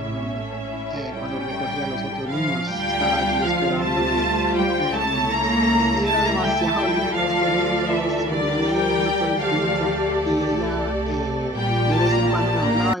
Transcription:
Already playing: A1 A2 C#4 E4 E5
0.18 C#4
0.37 A3
0.56 C#4
0.75 E4
0.95 A4
1.14 G3 E4 G5
1.34 C#4
1.52 A3
1.72 C#4
1.91 E4
2.11 A4
2.31 F3 E4 F5
2.50 C#4
2.69 D2 G3 A3 D4 F4 F5 G5
3.43 F3 F5
3.80 G3 A3 F4 C5 A5
4.56 G3 G5
4.93 C#2 A3 E4 A4 C#5 A5
5.30 A#3 A#5
6.03 A3 E4 A4 E5 A5
6.21 A#3 A#5
6.40 G3 G5
6.59 A3 A5
6.77 G3 G5
7.13 D2 F3 F4 D5 F5
7.90 E3 E5
8.27 D3 G3 G4 A#4 D5
8.68 G3 G5
9.39 F3 A3 A4 D5 F5
10.48 C2 A3
11.54 A#1 G3 A#3 F4 G4 D5 G5
11.91 A3 A5
12.08 A#3 A#5
12.25 A3 A5
12.61 A1 A#3 D4 G4 A#5

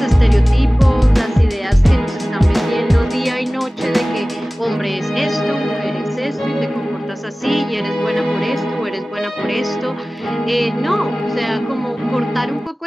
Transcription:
Already playing: D#3 G#3 A#3 B3 G#4
0.11 A#1, kick, closed hi-hat
0.32 closed hi-hat
0.46 closed hi-hat
0.79 D#3 G#3 A#3 B3 G#4, kick, closed hi-hat
1.02 G#1, closed hi-hat
1.16 snare, clap, closed hi-hat
1.36 kick
1.51 closed hi-hat
1.72 F1, closed hi-hat
1.83 E3 G#3 B3 D#4 G#4, kick, closed hi-hat
2.07 snare, closed hi-hat
2.19 E3 G#3 B3 D#4 G#4, closed hi-hat
2.41 kick, closed hi-hat
2.55 snare, clap, closed hi-hat
2.90 kick, closed hi-hat
3.11 closed hi-hat
3.25 closed hi-hat
3.46 closed hi-hat
3.61 closed hi-hat
3.78 E3 G#3 B3 D#4 G#4, closed hi-hat
3.95 snare, clap, closed hi-hat
4.16 closed hi-hat
4.30 closed hi-hat
4.51 closed hi-hat
4.63 D#3 G#3 A#3 B3 G#4
4.98 D#3 G#3 A#3 B3 G#4 D#5
6.38 D#3 G#3 A#3 B3 G#4 C#5
7.42 E3 G#3 B3 D#4 G#4
7.77 E3 G#3 B3 D#4 G#4 B4
9.17 D#5
9.36 E3 G#3 B3 D#4 G#4
10.21 D#3 G#3 A#3 B3 G#4
10.56 D#3 G#3 A#3 B3 G#4
11.96 D#3 G#3 A#3 B3 G#4

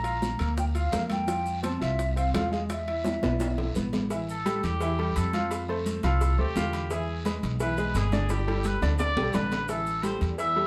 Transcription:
Already playing: A#1 A#5
0.03 F4 F5, high bongo, high conga, high timbale, maracas
0.22 high bongo, high conga, low timbale, short guiro, maracas
0.39 D2 A#3 A#4, high timbale, short guiro, maracas
0.57 G5, high bongo, high conga, long guiro, maracas
0.75 F4 F5, high bongo, high conga, high timbale, maracas
0.92 F2 A#3 A#4, high bongo, low bongo, high conga, high timbale, low timbale, short guiro, maracas
1.10 G5, high bongo, high conga, high timbale, short guiro, maracas
1.27 F3 F4, high bongo, high conga, high timbale, long guiro, maracas
1.46 high conga, maracas
1.63 C4 C5 A5, high bongo, high conga, high timbale, low timbale, short guiro, maracas
1.81 C2 F4 E5, high conga, high timbale, short guiro, maracas
1.99 high bongo, high conga, long guiro, maracas
2.16 C4 C5 F5, high conga, high timbale, maracas
2.34 E2 F3 F4 F5, high bongo, low bongo, high conga, high timbale, low timbale, short guiro, maracas
2.52 G#3 G#4 F5, high conga, short guiro, maracas
2.70 E5, high bongo, high conga, high timbale, long guiro, maracas
2.87 E4 E5, high bongo, high conga, high timbale
3.04 high bongo, high conga, high timbale, short guiro, maracas
3.23 B1 B3 B4, high bongo, high timbale, short guiro, maracas
3.40 high bongo, high conga, high timbale, long guiro, maracas
3.58 E4 E5, low bongo, high conga, low timbale
3.75 A1 B3 B4, high conga, short guiro, maracas
3.93 low bongo, high conga, low timbale, short guiro, maracas
4.10 E3 E4 E5, cowbell, low agogo, long guiro, maracas
4.29 A4, high conga, maracas
4.46 G3 G4 A4, cowbell, high conga, low agogo, short guiro, maracas
4.63 E2 G4, cowbell, short guiro, maracas
4.81 E3 E4 E5, cowbell, high conga, low agogo, long guiro, maracas
4.98 G3 G4 A4, high conga, low agogo
5.16 F2 A4, cowbell, high conga, low agogo, short guiro, maracas
5.33 F3 F4 F5, cowbell, high conga, short guiro, maracas
5.50 cowbell, high conga, low agogo, long guiro, maracas
5.68 A3 A4 C5, high conga, low agogo
5.86 cowbell, high conga, short guiro, maracas
6.03 C2 F3 F4 A4 F5, cowbell, high conga, low conga, low agogo, short guiro, maracas
6.21 cowbell, high conga, low conga, low agogo, long guiro, maracas
6.38 D2 A3 G4 A4 C5, high conga
6.56 E2 D3 F4 F5, cowbell, high conga, low timbale, low agogo, short guiro, maracas
6.73 cowbell, high conga, low agogo, short guiro, maracas
6.90 E3 E4 G#4 E5, cowbell, high conga, low agogo, long guiro, maracas
7.08 high conga
7.25 G#3 G#4 B4, cowbell, high conga, low agogo, short guiro, maracas
7.43 B1, cowbell, short guiro, maracas
7.60 E3 E4 B4 E5, cowbell, high conga, low agogo, long guiro, maracas
7.77 G#3 G#4 B4, high conga, low agogo, maracas
7.94 G1 G#4, cowbell, low timbale, low agogo, short guiro, maracas
8.12 D3 D4 D5, cowbell, high conga, short guiro, maracas
8.29 G4, cowbell, high conga, high timbale, low agogo, long guiro, maracas
8.47 G3 G4 A4, high timbale, low agogo
8.64 B4, cowbell, high conga, short guiro, maracas
8.82 D2 D3 D4 D5, cowbell, high conga, low conga, low timbale, low agogo, short guiro, maracas
8.98 D5, cowbell, high conga, low conga, low timbale, low agogo, long guiro, maracas
9.17 B1 G3 G4 A4, low timbale
9.33 A1 D3 D4 B4 D5, cowbell, high conga, low timbale, low agogo, short guiro, maracas
9.51 cowbell, high conga, low timbale, low agogo, short guiro, maracas
9.68 E3 E4 A4 E5, cowbell, high conga, low agogo, long guiro, maracas
9.86 high conga, maracas
10.03 G3 G4 A4 C5, cowbell, high conga, low agogo, short guiro, maracas
10.21 E2, cowbell, short guiro, maracas
10.38 E3 E4 E5, cowbell, high conga, low agogo, long guiro, maracas
10.55 G3 G4 A4, high conga, low agogo

